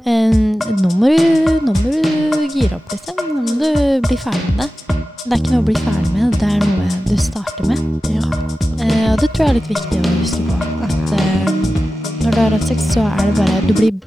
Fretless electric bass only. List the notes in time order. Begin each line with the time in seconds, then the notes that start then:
4.90 D#2
5.35 D#2
5.75 D#2
6.32 D#2
6.77 F#2
7.06 A#1
7.18 D#2
7.63 D#2
8.04 D#2
8.61 D#2
9.06 F#2
9.34 A#1
9.47 D#2
9.92 D#2
10.33 D#2
10.90 D#2
11.34 F#2
11.63 A#1
11.75 D#2
12.21 D#2
12.61 D#2
13.19 D#2
13.63 F#2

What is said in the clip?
eh, nå, må du, 'Nå må du gire opp, liksom. Nå må Mm. du bli ferdig med det'. Men det er ikke noe å bli ferdig med, det er noe du starter med. ja. Eh, og det tror jeg er litt viktig å huske på. At eh, når du har hatt sex, så er det bare Du blir